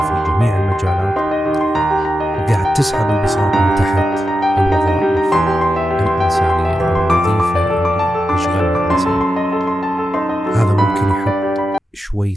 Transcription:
0.00 1.72 D#2 medium
0.00 0.20 C6 medium
0.10 0.34 G4 medium
0.25 0.49 C6 medium
0.41 0.65 D#5 medium
0.56 0.80 G4 medium
0.72 0.96 C6 medium
0.87 1.10 G5 medium
1.01 1.25 G4 medium
1.16 1.64 D#4 medium
1.16 1.40 C6 medium
1.31 1.55 D#5 medium
1.45 1.76 D#3 medium
1.45 1.70 G4 medium
1.61 1.76 C6 medium
1.75 3.49 D#2 medium
1.75 1.99 A#5 medium
1.90 2.15 G4 medium
2.05 2.29 A#5 medium
2.20 2.44 D#5 medium
2.34 2.58 G4 medium
2.49 2.73 A#5 medium
2.65 2.88 G5 medium
2.79 3.03 G4 medium
2.93 3.41 D#4 medium
2.93 3.18 A#5 medium
3.09 3.33 D#5 medium
3.23 3.54 A#2 medium
3.23 3.47 G4 medium
3.38 3.52 A#5 medium
3.53 5.27 G2 medium
3.53 3.77 A#5 medium
3.67 3.92 G4 medium
3.82 4.07 A#5 medium
3.97 4.21 D#5 medium
4.12 4.36 G4 medium
4.28 4.51 A#5 medium
4.42 4.66 G5 medium
4.57 4.81 G4 medium
4.72 5.19 D#4 medium
4.72 4.96 A#5 medium
4.87 5.11 D#5 medium
5.01 5.31 G3 medium
5.01 5.25 G4 medium
5.17 5.31 A#5 medium
5.32 7.05 E2 medium
5.32 5.55 C6 medium
5.47 5.70 G4 medium
5.61 5.85 C6 medium
5.76 5.99 E5 medium
5.91 6.14 G4 medium
6.06 6.29 C6 medium
6.20 6.43 G5 medium
6.35 6.58 G4 medium
6.50 6.73 C6 medium
6.65 6.88 E5 medium
6.80 7.10 E3 medium
6.80 7.04 G4 medium
6.95 7.10 C6 medium
7.10 8.86 F2 medium
7.10 7.34 D6 medium
7.24 7.48 A4 medium
7.40 7.64 D6 medium
7.55 7.79 D5 medium
7.70 7.94 A4 medium
7.85 8.09 D6 medium
7.99 8.23 A5 medium
8.14 8.39 A4 medium
8.29 8.78 D4 medium
8.29 8.53 D6 medium
8.44 8.69 D5 medium
8.60 8.90 F3 medium
8.60 8.84 A4 medium
8.75 8.90 D6 medium
8.90 10.74 F#2 medium
8.90 9.15 C6 medium
9.06 9.30 A4 medium
9.21 9.45 C6 medium
9.36 9.61 D#5 medium
9.52 9.76 A4 medium
9.67 9.92 C6 medium
9.83 10.08 A5 medium
9.98 10.24 A4 medium
10.14 10.66 D#4 medium
10.14 10.39 C6 medium
10.29 10.55 D#5 medium
10.46 10.78 F#3 soft
10.46 10.72 A4 medium
10.61 10.78 C6 medium
10.78 11.78 G2 medium
10.78 11.04 B5 medium
10.94 11.20 G4 medium
11.10 11.36 B5 medium
11.27 11.52 D5 medium
11.43 11.68 G4 medium
11.58 11.78 B5 soft
11.74 11.78 G5 medium

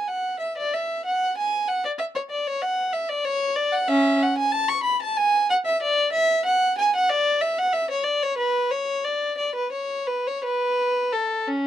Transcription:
0.00 0.11 G#5 medium
0.08 0.41 F#5 medium
0.40 0.57 E5 medium
0.57 0.73 D5 medium
0.73 1.05 E5 medium
1.05 1.36 F#5 medium
1.37 1.68 G#5 medium
1.68 1.84 F#5 medium
1.85 1.91 D5 medium
1.98 2.05 E5 medium
2.15 2.21 C#5 medium
2.30 2.46 D5 medium
2.47 2.62 C#5 medium
2.62 2.93 F#5 medium
2.93 3.09 E5 medium
3.09 3.25 D5 medium
3.24 3.56 C#5 loud
3.56 3.72 D5 loud
3.73 3.89 F#5 medium
3.88 4.18 C#4 medium
3.88 4.20 E5 loud
4.22 4.38 F#5 medium
4.38 4.53 G#5 loud
4.52 4.69 A5 loud
4.68 4.85 C#6 loud
4.83 5.00 B5 medium
5.02 5.17 A5 loud
5.17 5.49 G#5 loud
5.50 5.56 F#5 loud
5.66 5.81 E5 loud
5.82 6.13 D5 loud
6.12 6.44 E5 loud
6.45 6.77 F#5 loud
6.78 6.93 G#5 loud
6.96 7.10 F#5 loud
7.09 7.42 D5 loud
7.41 7.58 E5 medium
7.58 7.74 F#5 loud
7.73 7.90 E5 loud
7.91 8.06 C#5 medium
8.03 8.21 D5 loud
8.23 8.39 C#5 loud
8.38 8.70 B4 loud
8.71 9.04 C#5 loud
9.04 9.36 D5 medium
9.37 9.54 D5 medium
9.55 9.72 B4 medium
9.72 10.06 C#5 medium
10.07 10.24 B4 medium
10.27 10.43 C#5 medium
10.44 11.11 B4 loud
11.12 11.46 A4 medium
11.47 11.66 C#4 medium

